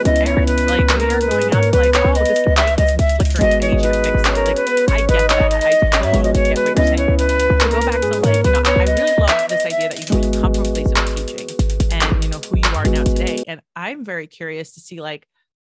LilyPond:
<<
  \new Staff \with { instrumentName = "Flute" } { \time 4/4 \key gis \minor \tempo 4 = 143 dis''8 cis''8 b'4~ b'16 ais'8 b'8. cis''8 | b'8 cis''8 dis''4 e''8 dis''8 e''8 r8 | dis''8 cis''8 b'4~ b'16 ais'8 b'8. cis''8 | b'8 cis''8 dis''4~ dis''16 e''8 dis''16 cis''8 b'8 |
dis''8 cis''8 b'4~ b'16 ais'8 b'8. cis''8 | b'8 cis''8 dis''4 e''8 dis''8 e''8 r8 | r1 | r1 | }
  \new Staff \with { instrumentName = "Soft synth lead" } { \time 4/4 \key gis \minor r8 b'4. ais'4 gis'8 ais'8 | b'2 r2 | r8 dis''4. cis''4 b'8 cis''8 | dis''2 cis''4 r4 |
r8 b'4. ais'4 gis'8 ais'8 | b'2 r2 | r1 | r1 | }
  \new Staff \with { instrumentName = "Grand piano" } { \time 4/4 \key gis \minor <b cis' e'>1~ | <b cis' e'>1 | <gis b fis'>1~ | <gis b fis'>2~ <gis b fis'>8 <gis b fis'>4. |
<b cis' e'>1~ | <b cis' e'>1 | <gis b fis'>1~ | <gis b fis'>2~ <gis b fis'>8 <gis b fis'>4. | }
  \new Staff \with { instrumentName = "808-style bass" } { \clef bass \time 4/4 \key gis \minor cis,8. cis,4 cis,4~ cis,16 gis,8 gis,8 | cis,8. cis,8 r8 cis,8. cis,8 cis,8 cis,8 | gis,,8. gis,,4 gis,,4 r8. gis,,8 | gis,,8. gis,,8 r8 gis,,8 gis,16 gis,,8 gis,,8 r8 |
cis,8. cis,4 cis,4~ cis,16 gis,8 gis,8 | cis,8. cis,8 r8 cis,16 r2 | gis,,8. gis,,4 gis,,4 r8. gis,,8 | gis,,8. gis,,8 r8 gis,,8 gis,16 gis,,8 gis,,8 r8 | }
  \new DrumStaff \with { instrumentName = "Drums" } \drummode { \time 4/4 hh16 hh16 hh8 hh16 hh16 hh8 <hc hh>16 hh16 hh16 hh16 hh16 hh16 hh16 hh16 | hh16 hh16 <hc hh>8 hh16 hh16 hh8 <hc hh>16 hh16 hh16 hh16 hh16 hh16 hh32 hh32 hh32 hh32 | hh16 hh16 hh8 hh16 hh16 hh8 <hc hh>16 hh16 hh16 hh16 hh16 hh16 hh16 hh16 | hh16 hh16 <hc hh>8 hh16 hh16 hh8 <hc hh>16 hh16 hh16 hh16 hh16 hh16 hh16 hh16 |
hh16 hh16 hh8 hh16 hh16 hh8 <hc hh>16 hh16 hh16 hh16 hh16 hh16 hh16 hh16 | hh16 hh16 <hc hh>8 hh16 hh16 hh8 <hc hh>16 hh16 hh16 hh16 hh16 hh16 hh32 hh32 hh32 hh32 | hh16 hh16 hh8 hh16 hh16 hh8 <hc hh>16 hh16 hh16 hh16 hh16 hh16 hh16 hh16 | hh16 hh16 <hc hh>8 hh16 hh16 hh8 <hc hh>16 hh16 hh16 hh16 hh16 hh16 hh16 hh16 | }
>>